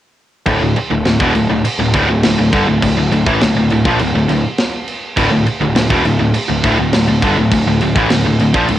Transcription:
0.46 D1 D2 A2, kick, crash
0.61 D1 D2 A2
0.76 muted picked electric bass stroke, muted distorted electric guitar stroke, crash
0.91 D1 D2 A2
1.05 D1 D2 A2, snare, crash
1.20 E1 E2 B2, kick
1.35 D1 D2 A2, crash
1.49 D1 D2 A2
1.64 muted picked electric bass stroke, muted distorted electric guitar stroke, crash
1.79 D1 D2 A2
1.93 D1 D2 A2, kick, crash
2.09 D1 D2 A2
2.23 D1 D2 A2, snare, crash
2.38 D1 D2 A2
2.52 G1 G2 D3, kick, crash
2.68 D1 D2 A2
2.82 D1 D2 A2, kick, crash
2.97 D1 D2 A2
3.12 D1 D2 A2, crash
3.26 A1 A2 E3, kick
3.41 D1 D2 A2, snare, crash
3.55 D1 D2 A2
3.70 D1 D2 A2, crash
3.85 A#1 A#2 F3, kick
3.99 D1 D2 A2, crash
4.15 D1 D2 A2
4.29 D1 D2 A2, crash
4.58 snare, crash
4.87 crash
5.17 D1 D2 A2, kick, crash
5.31 D1 D2 A2
5.46 muted picked electric bass stroke, muted distorted electric guitar stroke, crash
5.61 D1 D2 A2
5.76 D1 D2 A2, snare, crash
5.90 E1 E2 B2, kick
6.05 D1 D2 A2, crash
6.20 D1 D2 A2
6.34 muted picked electric bass stroke, muted distorted electric guitar stroke, crash
6.49 D1 D2 A2
6.64 D1 D2 A2, kick, crash
6.79 D1 D2 A2
6.93 D1 D2 A2, snare, crash
7.08 D1 D2 A2
7.22 G1 G2 D3, kick, crash
7.37 D1 D2 A2
7.51 D1 D2 A2, kick, crash
7.67 D1 D2 A2
7.81 D1 D2 A2, crash
7.95 A1 A2 E3, kick
8.10 D1 D2 A2, snare, crash
8.25 D1 D2 A2
8.39 D1 D2 A2, crash
8.54 A#1 A#2 F3, kick
8.68 D1 D2 A2, crash

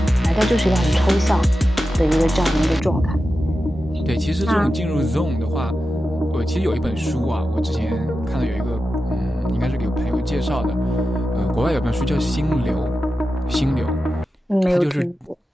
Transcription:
Already playing: F#3 D#4 B4 D#5
0.08 B1, kick, closed hi-hat, ride
0.16 closed hi-hat
0.25 kick, closed hi-hat, ride
0.41 snare, closed hi-hat, ride
0.50 closed hi-hat
0.58 closed hi-hat, ride
0.76 closed hi-hat, open hi-hat
0.84 closed hi-hat
0.92 C#2, closed hi-hat, ride
1.10 snare, closed hi-hat, ride
1.27 snare, closed hi-hat, ride
1.43 kick, closed hi-hat, ride
1.52 closed hi-hat
1.61 kick, snare, closed hi-hat, ride
1.78 F#1, snare, closed hi-hat, ride
1.87 closed hi-hat
1.95 kick, closed hi-hat, ride
2.12 snare, closed hi-hat
2.21 closed hi-hat
2.28 closed hi-hat, open hi-hat
2.46 snare, closed hi-hat, ride
2.55 snare, ride
2.63 B1, snare, closed hi-hat, ride
2.71 snare, ride
2.76 snare, ride
2.80 D#2 F#3 D#4 A#4 D#5, closed hi-hat, impact
2.89 closed hi-hat
2.97 D#4, closed hi-hat, shaker
3.14 D#4, closed hi-hat
3.23 closed hi-hat
3.32 closed hi-hat, shaker
3.48 D#4, closed hi-hat
3.57 closed hi-hat
3.66 D#4, closed hi-hat, shaker
3.83 closed hi-hat
3.91 shaker
4.00 D#4, closed hi-hat, shaker
4.17 D#4, closed hi-hat
4.25 closed hi-hat
4.34 closed hi-hat, shaker
4.51 D#4, closed hi-hat
4.59 closed hi-hat
4.68 D#4, open hi-hat, shaker
4.85 closed hi-hat, shaker
4.93 closed hi-hat
5.02 D#4, closed hi-hat, shaker
5.19 D#4, closed hi-hat
5.28 shaker
5.36 closed hi-hat, shaker
5.53 D#4 C#5, closed hi-hat
5.62 closed hi-hat
5.70 D#4, closed hi-hat, shaker
5.87 closed hi-hat
5.96 closed hi-hat
6.04 D#4, closed hi-hat, shaker
6.21 D#4, closed hi-hat
6.30 closed hi-hat
6.38 closed hi-hat, shaker
6.55 D#4, closed hi-hat
6.64 shaker
6.72 D#4, closed hi-hat, shaker
6.89 closed hi-hat
6.98 closed hi-hat
7.06 D#4, closed hi-hat, shaker
7.24 D#4, closed hi-hat
7.32 closed hi-hat
7.41 open hi-hat, shaker
7.58 D#4, closed hi-hat, shaker
7.66 closed hi-hat
7.75 A#4, closed hi-hat, shaker
7.92 A#4, closed hi-hat
8.00 shaker
8.09 A#4, closed hi-hat, shaker
8.26 B1 D#4 B4 D#5, closed hi-hat
8.34 closed hi-hat
8.43 D#4, closed hi-hat, shaker
8.60 D#4, closed hi-hat
8.68 closed hi-hat
8.77 closed hi-hat, shaker
8.94 D#4, closed hi-hat
9.03 closed hi-hat
9.11 D#4, closed hi-hat, shaker
9.28 closed hi-hat
9.37 shaker
9.45 D#4, closed hi-hat, shaker
9.62 D#4, closed hi-hat
9.71 closed hi-hat
9.79 closed hi-hat, shaker
9.96 D#4, closed hi-hat
10.05 closed hi-hat
10.13 D#4, open hi-hat, shaker
10.30 closed hi-hat, shaker
10.39 closed hi-hat
10.47 D#4, closed hi-hat, shaker
10.64 D#4, closed hi-hat
10.73 shaker
10.81 closed hi-hat, shaker
10.98 D#4, closed hi-hat
11.07 closed hi-hat
11.15 D#4, closed hi-hat, shaker
11.32 closed hi-hat
11.41 closed hi-hat
11.50 D#4, closed hi-hat, shaker
11.67 D#4, closed hi-hat
11.75 closed hi-hat
11.84 closed hi-hat, shaker
12.01 D#4, closed hi-hat
12.09 shaker
12.18 D#4, closed hi-hat, shaker
12.35 closed hi-hat
12.43 closed hi-hat
12.52 D#4, closed hi-hat, shaker
12.69 D#4, closed hi-hat
12.77 closed hi-hat
12.86 open hi-hat, shaker
12.95 shaker
13.03 D#4, closed hi-hat, shaker
13.12 closed hi-hat
13.20 D#4, closed hi-hat, shaker
13.37 closed hi-hat
13.46 shaker
13.54 D#4, closed hi-hat, shaker
13.71 D#2, closed hi-hat, ride
13.80 closed hi-hat
13.88 D#4, closed hi-hat, ride, shaker
14.05 D#4, closed hi-hat, ride
14.14 closed hi-hat

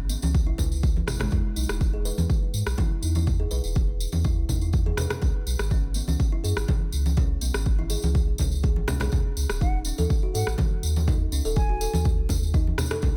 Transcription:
Already playing: G#1
0.09 B3, tambourine
0.22 C#2 C#4, tambourine, high conga
0.34 kick, tambourine
0.47 G#1 E4
0.58 C#2 B4, kick, tambourine, low conga
0.72 tambourine
0.83 kick, tambourine
0.96 high conga
1.07 G#1 E4, cross-stick, tambourine, low conga
1.20 G#1 G#3, cross-stick, tambourine, low conga
1.31 E2 E4, kick, tambourine, low conga
1.56 B1 D#4, tambourine
1.69 E1 E4, cross-stick, tambourine
1.81 kick, tambourine
1.94 G#4
2.05 B4, tambourine
2.18 E2, tambourine, high conga
2.30 kick, tambourine
2.54 G#2, tambourine
2.66 B1, cross-stick, tambourine
2.78 E4, kick, tambourine, high conga, low conga
3.02 E2 D#4, tambourine
3.15 E4, tambourine, high conga
3.27 kick, tambourine, low conga
3.40 G#4
3.51 B1 B4, tambourine
3.64 E1, tambourine
3.75 kick, tambourine
4.00 tambourine
4.12 E2, tambourine, high conga
4.24 E4, kick, tambourine
4.38 B1
4.49 E2 D#4, kick, tambourine, low conga
4.61 E4, tambourine
4.73 kick, tambourine
4.86 G#4, high conga
4.97 E2 B4, cross-stick, tambourine, low conga
5.10 cross-stick, tambourine, low conga
5.22 C#2, kick, tambourine, low conga
5.46 B1, tambourine
5.59 G#1, cross-stick, tambourine
5.71 C#4, kick, tambourine
5.94 B3, tambourine
6.08 C#2 C#4, tambourine, high conga
6.20 kick, tambourine
6.32 E4
6.44 F#2 G#4, tambourine
6.57 G#1, cross-stick, tambourine
6.68 kick, tambourine, high conga, low conga
6.92 C#2, tambourine
7.06 tambourine, high conga
7.17 C#4, kick, tambourine, low conga
7.41 B1 B3, tambourine
7.54 G#1 C#4, cross-stick, tambourine
7.66 kick, tambourine
7.79 E4, high conga
7.90 G#4, tambourine
8.02 C#2, tambourine, high conga
8.15 kick, tambourine
8.28 G#1
8.38 C#2, kick, tambourine, high conga, low conga
8.52 tambourine
8.63 G#4, kick, tambourine
8.76 G#1, high conga
8.88 C#2 C#4, cross-stick, tambourine, low conga
9.00 B1 G#4, cross-stick, tambourine, low conga
9.12 D#2, kick, tambourine, low conga
9.37 C#2, tambourine
9.49 D#1, cross-stick, tambourine
9.61 D#4 F#5, kick, tambourine
9.85 C#4, tambourine
9.98 D#2 A4, tambourine, high conga
10.10 kick, tambourine
10.23 F#4
10.34 G#2 A4 F#5, tambourine
10.47 A1, cross-stick, tambourine
10.58 kick, tambourine, high conga, low conga
10.83 D#2, tambourine
10.96 tambourine, high conga
11.08 D#4, kick, tambourine, low conga
11.32 C#2 C#4, tambourine
11.45 D#1 A4, tambourine
11.56 G#5, kick, tambourine
11.69 F#4
11.81 A4, tambourine
11.93 D#2, tambourine, high conga
12.05 kick, tambourine
12.18 A1
12.29 D#2, kick, tambourine, low conga
12.43 tambourine
12.54 D#4, kick, tambourine
12.67 high conga
12.78 D#2 C#4, cross-stick, tambourine, low conga
12.91 A4, cross-stick, tambourine, low conga
13.02 C#2, kick, tambourine, low conga

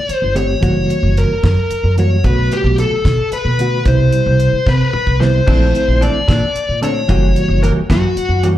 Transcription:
Already playing: D5
0.09 muted upright bass stroke, closed hi-hat
0.16 C5
0.22 G1
0.35 D3 A3 C4 G4 C#5, closed hi-hat
0.61 F#1 E3 G3 A#3 F#4, kick, closed hi-hat
0.90 closed hi-hat
1.03 F#1
1.17 A#4, closed hi-hat
1.30 muted upright bass stroke
1.43 F#2 A#4, kick, snare, closed hi-hat
1.70 muted upright bass stroke, closed hi-hat
1.84 F#2
1.97 E3 G3 A#3 F#4 C#5, closed hi-hat
2.24 B1 D3 A3 B3 F#4 B4, kick, closed hi-hat
2.52 G4, closed hi-hat
2.64 B1
2.78 A4, closed hi-hat
2.91 muted upright bass stroke
3.05 B2, kick, snare, closed hi-hat
3.31 B4, muted upright bass stroke, closed hi-hat
3.45 B2
3.59 D3 A3 B3 F#4, closed hi-hat
3.85 C2 B2 C3 G3 E4 C5, kick, closed hi-hat
4.12 closed hi-hat
4.26 C2
4.40 closed hi-hat
4.53 muted upright bass stroke
4.66 C3 B4, kick, snare
4.93 muted upright bass stroke, mid tom
5.06 C2, kick
5.20 C3 G3 B3 E4 C5, snare
5.47 A#1 D3 E3 A3 C4 D4 E4 A4, kick, crash
5.75 closed hi-hat
5.88 A#1
6.01 E3 C4 D4 A4 D5, closed hi-hat
6.15 muted upright bass stroke
6.28 A#2 E3 C4 D4 A4, kick, snare, closed hi-hat
6.55 muted upright bass stroke, closed hi-hat
6.69 A#2
6.81 D3 A3 C4 D4 A4 C#5, closed hi-hat
7.08 F#1 E3 G3 A#3 C#4 F#4 G4, kick, closed hi-hat
7.36 closed hi-hat
7.48 F#1
7.63 E3 A#3 C#4 G4 A#4, closed hi-hat
7.76 muted upright bass stroke
7.90 F#2 E3 A#3 C#4 F#4 G4, kick, snare, closed hi-hat
8.16 muted upright bass stroke, closed hi-hat
8.29 F#2
8.43 E3 G3 A#3 C#4 F#4 G4, closed hi-hat

